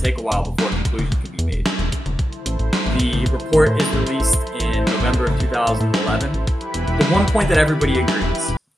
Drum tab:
HH |xxxxxxxxxxxxxxxx|xxxxxxxxxxxxxxxx|xxxxxxxxxxxxxxxx|xxxxxxxxxxxxxxxx|
SD |----o-------o---|----o-------o---|----o-------o---|----o-------o---|
T2 |-------o-------o|-------o--------|-------o--------|-------o--------|
BD |o-----o-o-----o-|o-----o-o-------|o-----o-o-----o-|o-----o-o-------|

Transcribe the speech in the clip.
take a while before conclusions can be made. The report is released in November of 2011. The one point that everybody agrees